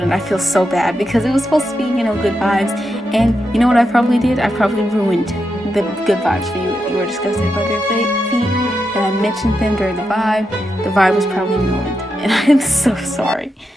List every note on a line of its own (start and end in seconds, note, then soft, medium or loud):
0.01 0.43 G#1 medium
0.01 0.53 E3 medium
0.01 0.79 C#4 medium
0.01 0.80 C#5 medium
0.54 1.06 F#3 soft
0.54 0.94 E5 medium
0.81 0.89 D4 medium
0.81 1.08 D5 medium
1.07 1.50 A1 medium
1.07 1.60 E3 medium
1.07 2.11 C#4 medium
1.07 2.12 C#5 medium
1.60 2.12 A3 medium
1.60 2.00 E5 medium
2.13 2.55 E2 medium
2.13 3.67 G#3 medium
2.13 2.39 E4 medium
2.13 2.40 E5 medium
2.40 2.65 D4 medium
2.40 2.48 D5 medium
2.66 2.92 C#4 medium
2.66 2.74 C#5 medium
2.66 3.05 E5 medium
2.92 2.97 B3 medium
2.92 2.97 B4 medium
3.05 3.10 D4 medium
3.05 3.11 D5 medium
3.18 3.59 B1 medium
3.18 3.26 C#4 medium
3.18 3.27 C#5 soft
3.44 3.50 B3 medium
3.44 3.57 B4 medium
3.57 3.63 D4 medium
3.57 3.62 D5 medium
3.70 4.21 G#3 medium
3.70 3.79 C#4 medium
3.70 3.78 C#5 medium
3.70 4.10 E5 soft
3.96 4.09 B3 medium
3.96 4.09 B4 medium
4.10 4.15 A3 medium
4.10 4.23 A4 medium
4.22 4.64 D#2 medium
4.22 4.99 G#3 medium
4.22 4.74 B3 medium
4.22 5.00 G#4 medium
4.75 5.01 A3 medium
4.75 5.14 B4 medium
5.01 5.27 F#3 soft
5.01 5.09 A3 medium
5.01 5.27 A4 medium
5.27 5.68 E2 medium
5.27 5.35 E3 soft
5.27 5.78 G#3 medium
5.27 5.78 G#4 medium
5.54 5.62 F#3 medium
5.79 5.87 G#3 medium
5.79 5.86 E4 medium
5.79 6.19 B4 medium
5.79 6.31 E5 medium
5.86 5.93 D4 medium
5.93 6.32 E4 medium
6.05 6.31 B3 medium
6.31 6.73 F2 medium
6.31 6.39 C#4 medium
6.31 7.35 G#4 medium
6.31 7.36 G#5 medium
6.58 7.36 B3 medium
6.85 7.24 C#5 medium
7.37 7.79 F2 medium
7.37 7.45 G#3 medium
7.37 8.42 C#5 medium
7.37 8.40 C#6 medium
7.63 7.71 A3 medium
7.89 8.41 G#3 medium
7.89 8.28 C#5 medium
8.41 8.83 F#2 medium
8.41 8.67 B3 medium
8.41 9.19 B4 loud
8.41 9.19 B5 medium
8.67 8.94 A3 medium
8.93 9.20 G#3 medium
8.93 9.34 C#5 medium
9.20 9.46 F#3 medium
9.20 9.28 A4 medium
9.20 9.47 A5 medium
9.46 9.89 C#2 medium
9.46 9.54 F3 medium
9.46 9.98 G#4 medium
9.46 9.99 G#5 medium
9.73 9.81 F3 medium
9.99 10.51 G#3 medium
9.99 10.39 F5 medium
10.52 10.94 F#2 medium
10.52 12.10 F#3 medium
10.52 10.60 B4 medium
10.52 10.61 B5 medium
10.78 10.86 A4 medium
10.78 11.04 A5 medium
11.05 11.31 G#4 medium
11.05 11.45 F#5 medium
11.05 11.32 G#5 medium
11.31 11.37 F#4 medium
11.31 11.36 F#5 medium
11.45 11.58 A4 medium
11.45 11.58 A5 medium
11.57 12.01 B1 medium
11.57 11.85 G#4 medium
11.57 11.85 G#5 medium
11.84 11.90 F#4 medium
11.84 11.90 F#5 medium
11.98 12.11 E4 medium
11.98 12.04 E5 medium
12.11 12.65 F#3 medium
12.11 12.58 D4 medium
12.11 12.65 D5 medium
12.11 12.52 G#5 soft
12.59 12.66 D4 soft
12.66 13.10 C#2 medium
12.66 13.34 F3 soft
12.66 13.34 C#4 medium
12.66 13.34 C#5 medium
13.23 13.34 A5 medium